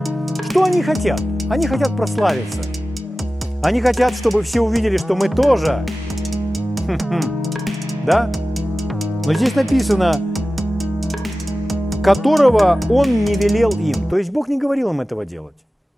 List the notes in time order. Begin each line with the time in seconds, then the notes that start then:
Already playing: C#3 E3 G#3
0.06 D#4, closed hi-hat
0.28 E3, closed hi-hat
0.35 cross-stick, closed hi-hat
0.43 closed hi-hat
0.50 E3, snare, closed hi-hat
0.58 closed hi-hat
0.65 closed hi-hat
0.73 G#3, closed hi-hat
0.95 C#2 G#3, closed hi-hat
1.17 C#2, closed hi-hat
1.40 closed hi-hat
1.62 closed hi-hat
1.73 G#2
1.85 closed hi-hat
2.07 closed hi-hat
2.18 cross-stick
2.29 snare, closed hi-hat
2.52 C#2, closed hi-hat
2.63 closed hi-hat
2.74 closed hi-hat
2.97 closed hi-hat
3.19 C#2, closed hi-hat
3.41 C#2, closed hi-hat
3.64 closed hi-hat
3.86 closed hi-hat
3.94 cross-stick, closed hi-hat
4.01 closed hi-hat
4.09 snare, closed hi-hat
4.16 closed hi-hat
4.24 closed hi-hat
4.31 closed hi-hat
4.53 C#2, closed hi-hat
4.76 C#2, closed hi-hat
4.98 E3, closed hi-hat
5.20 G#3, closed hi-hat
5.32 C#2
5.43 D#4, cross-stick, closed hi-hat
5.65 C#2 E3, closed hi-hat
5.88 E3, snare, closed hi-hat
6.10 C#2 G#3, closed hi-hat
6.18 closed hi-hat
6.25 closed hi-hat
6.33 G#3, closed hi-hat
6.55 G#2, closed hi-hat
6.77 C#2 E3, closed hi-hat
7.00 C#3 G#3, closed hi-hat
7.22 D#4, closed hi-hat
7.44 E3, closed hi-hat
7.52 cross-stick, closed hi-hat
7.59 closed hi-hat
7.67 E3, snare, closed hi-hat
7.74 closed hi-hat
7.82 closed hi-hat
7.89 G#3, closed hi-hat
8.11 C#2 G#3, closed hi-hat
8.34 C#2, closed hi-hat
8.56 E3, closed hi-hat
8.79 G#3, closed hi-hat
8.90 G#2
9.01 D#4, closed hi-hat
9.24 E3, closed hi-hat
9.35 cross-stick
9.46 E3, snare, closed hi-hat
9.68 C#2 G#3, closed hi-hat
9.80 closed hi-hat
9.91 G#3, closed hi-hat
10.13 closed hi-hat
10.36 C#2 E3, closed hi-hat
10.58 C#2 G#3, closed hi-hat
10.80 D#4, closed hi-hat
11.03 E3, closed hi-hat
11.10 cross-stick, closed hi-hat
11.18 closed hi-hat
11.25 E3, snare, closed hi-hat
11.32 closed hi-hat
11.40 closed hi-hat
11.47 G#3, closed hi-hat
11.70 C#2 G#3, closed hi-hat
11.92 C#2, closed hi-hat
12.15 E3, closed hi-hat
12.37 G#3, closed hi-hat
12.48 C#2
12.59 D#4, cross-stick, closed hi-hat
12.82 C#2 E3, closed hi-hat
13.04 E3, snare, closed hi-hat
13.26 C#2 G#3, closed hi-hat
13.34 closed hi-hat
13.41 closed hi-hat
13.49 G#3, closed hi-hat
13.71 G#2, closed hi-hat
13.94 C#2 E3, closed hi-hat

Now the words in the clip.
Что они хотят? Они хотят прославиться. Они хотят, чтобы все увидели, что мы тоже. Да? Но здесь написано, которого он не велел им. То есть Бог не говорил им этого делать.